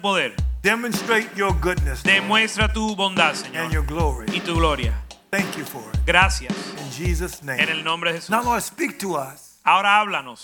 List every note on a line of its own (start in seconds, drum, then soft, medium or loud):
0.39 kick loud
0.39 closed hi-hat medium
0.66 closed hi-hat medium
0.94 snare loud
0.94 closed hi-hat medium
1.22 closed hi-hat medium
1.50 kick medium
1.50 closed hi-hat medium
1.77 kick medium
1.77 closed hi-hat medium
2.05 snare loud
2.05 closed hi-hat medium
2.33 open hi-hat medium
2.61 kick loud
2.61 closed hi-hat medium
2.88 closed hi-hat medium
3.17 snare loud
3.17 closed hi-hat medium
3.44 closed hi-hat medium
3.72 kick loud
3.72 closed hi-hat medium
4.00 kick medium
4.00 closed hi-hat medium
4.28 snare loud
4.28 closed hi-hat medium
4.55 kick loud
4.55 open hi-hat medium
4.83 kick loud
4.83 closed hi-hat medium
5.11 closed hi-hat medium
5.39 snare loud
5.39 closed hi-hat medium
5.66 closed hi-hat medium
5.94 kick medium
5.94 closed hi-hat medium
6.22 kick medium
6.22 closed hi-hat medium
6.50 snare loud
6.50 closed hi-hat medium
6.78 open hi-hat medium
7.05 kick loud
7.05 closed hi-hat medium
7.33 closed hi-hat medium
7.61 snare loud
7.61 closed hi-hat medium
7.88 closed hi-hat medium
8.16 closed hi-hat medium
8.44 kick medium
8.44 closed hi-hat medium
8.72 snare loud
8.72 closed hi-hat medium
9.00 kick loud
9.00 open hi-hat medium